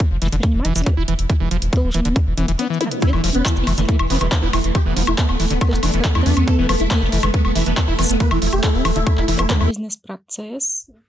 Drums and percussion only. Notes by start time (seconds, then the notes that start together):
0.00 kick, closed hi-hat
0.22 closed hi-hat
0.32 closed hi-hat
0.43 kick, closed hi-hat
0.65 closed hi-hat
0.76 closed hi-hat
0.86 kick, closed hi-hat
1.08 closed hi-hat
1.19 closed hi-hat
1.30 kick, closed hi-hat
1.51 closed hi-hat
1.62 closed hi-hat
1.73 kick, closed hi-hat
1.94 closed hi-hat
2.05 closed hi-hat
2.16 kick, closed hi-hat
2.37 closed hi-hat
2.48 closed hi-hat
2.59 closed hi-hat
2.81 closed hi-hat
2.91 closed hi-hat
3.02 kick, closed hi-hat
3.13 high woodblock
3.24 open hi-hat
3.35 closed hi-hat
3.45 kick, clap, closed hi-hat, high woodblock
3.67 open hi-hat, high woodblock
3.78 closed hi-hat
3.89 kick, closed hi-hat
3.99 high woodblock
4.10 open hi-hat
4.21 closed hi-hat, high woodblock
4.32 kick, clap, closed hi-hat
4.53 open hi-hat, high woodblock
4.64 closed hi-hat
4.75 kick, closed hi-hat, high woodblock
4.97 open hi-hat
5.07 closed hi-hat, high woodblock
5.18 kick, clap, closed hi-hat
5.29 high woodblock
5.40 open hi-hat
5.50 closed hi-hat
5.61 kick, closed hi-hat, high woodblock
5.72 clap
5.83 open hi-hat, high woodblock
5.94 closed hi-hat
6.04 kick, clap, closed hi-hat
6.15 high woodblock
6.26 open hi-hat
6.37 closed hi-hat, high woodblock
6.48 kick, closed hi-hat
6.69 open hi-hat, high woodblock
6.80 closed hi-hat
6.91 kick, clap, closed hi-hat, high woodblock
7.12 open hi-hat
7.23 closed hi-hat, high woodblock
7.34 kick, closed hi-hat
7.45 high woodblock
7.55 open hi-hat
7.66 closed hi-hat
7.77 kick, clap, closed hi-hat, high woodblock
7.99 open hi-hat, high woodblock
8.09 closed hi-hat
8.20 kick, closed hi-hat
8.31 high woodblock
8.42 open hi-hat
8.53 closed hi-hat, high woodblock
8.63 kick, clap, closed hi-hat
8.85 open hi-hat, high woodblock
8.96 closed hi-hat
9.07 kick, closed hi-hat, high woodblock
9.17 clap
9.28 open hi-hat
9.39 closed hi-hat, high woodblock
9.50 kick, clap, closed hi-hat
9.61 high woodblock